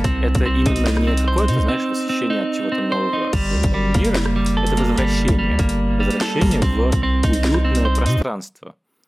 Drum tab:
CC |----------------|----------------|x---------------|----------------|
HH |x--x--xx---x-xx-|----------------|x--x--xx---x-xx-|x--x--xx---xx-ox|
SD |--------or------|----------------|--------or------|------------o---|
BD |o--o--o---------|----------------|o--o--o---------|---o--o-------o-|

CC |----------------|
HH |x--x--xx---x-xx-|
SD |--------or------|
BD |o--o--o---------|